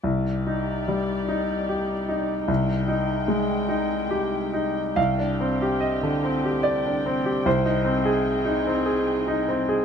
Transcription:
0.04 C2 D#4 G4 D5
0.47 D#4
0.88 G3
1.28 D#4
1.69 G4
2.09 D#4
2.48 C2 G#3 G5
2.88 D#4
3.28 G#3
3.69 D#4
4.11 G4
4.53 D#4
4.96 C2 D3 G4 F5 G5
5.18 D4
5.41 C4
5.62 G4
5.80 D#5
6.03 D3
6.24 C4
6.45 G4
6.63 D5
6.86 D4
7.06 C4
7.26 G4
7.45 C2 D#4 G#4 C5
7.65 D#4
7.85 C4
8.05 G#4
8.45 D#4
8.67 C4
8.86 G#4
9.27 D#4
9.48 C4
9.69 G#4

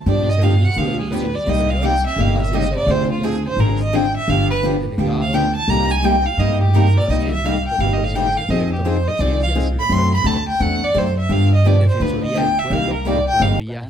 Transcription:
0.06 G2 D3 F3 B3 D4 G4 D5
0.29 D#5
0.41 D3 F3 B3 D4 G4 F5
0.65 F#5
0.76 D2 D3 F3 B3 D4 G4 F5
1.00 G#4
1.12 D3 F3 B3 D4 G4 B4
1.35 D5
1.46 C2 C3 G3 A#3 D#4 G4 D#5
1.70 F5
1.82 C3 G3 A#3 D#4 G4 G5
2.06 E5
2.16 G1 C3 G3 A#3 D#4 G4
2.21 F5
2.42 E5
2.53 C3 G3 A#3 D#4 G4 D#5
2.77 D5
2.86 D2 D3 F3 C4 D4 G#4
2.91 C5
3.12 F4
3.23 D3 F3 C4 D4 G#4
3.48 C5
3.57 G#1 D3 F3 C4 D4 G#4 A#4
3.82 D#5
3.92 D3 F3 C4 D4 G#4 G5
4.17 E5
4.27 G1 D3 F3 B3 D4 G4 F5
4.50 B4
4.62 D3 F3 B3 D4 G4
4.98 D2 D3 F3 B3 D4 G4
5.22 F5
5.33 D3 F3 B3 D4 G4 G5
5.55 A5
5.68 C2 C3 G3 A#3 D#4 G4 A#5
5.91 G#5
6.02 C3 G3 A#3 D#4 G4 G5
6.26 F5
6.37 G2 C3 G3 A#3 D#4 G4 D#5
6.61 G4
6.74 C3 G3 A#3 D#4 G4 A#4
6.97 D5
7.08 C2 C3 G3 A#3 D#4 G4 D#5
7.31 E5
7.45 C3 G3 A#3 D#4 G4 F5
7.67 G5
7.78 G1 C3 G3 A#3 D#4 G4 F5
7.93 D#5
8.04 F5
8.15 C3 G3 A#3 D#4 G4 G5
8.37 F5
8.49 F2 F3 C4 D#4 G#4 D#5
8.73 G4
8.85 F3 C4 D#4 G#4 C5
9.08 D#5
9.19 C2 F3 C4 D#4 G#4 D5
9.43 F5
9.55 F3 C4 D#4 G#4
9.80 B5
9.89 F#2 C3 F#3 A3 C4 D4 F#4 A4 C6
10.14 B5
10.24 D2 C3 F#3 A3 C4 D4 F#4 A4 A5
10.48 G5
10.59 E2 C3 F#3 A3 C4 D4 F#4 A4 F#5
10.84 D5
10.94 F#2 C3 F#3 A3 C4 D4 F#4 A4 C5
11.19 E5
11.29 G2 D3 F3 B3 D4 G4 F5
11.55 D#5
11.65 D3 F3 B3 D4 G4 D5
11.89 C5
12.00 D2 D3 F3 B3 D4 G4 B4
12.24 D#5
12.35 D3 F3 B3 D4 G4 G5
12.59 E5
12.70 C2 C3 G3 A#3 D#4 G4 F5
12.93 A#4
13.05 C3 G3 A#3 D#4 G4 D5
13.28 G5
13.40 G1 C3 G3 A#3 D#4 G4 F5

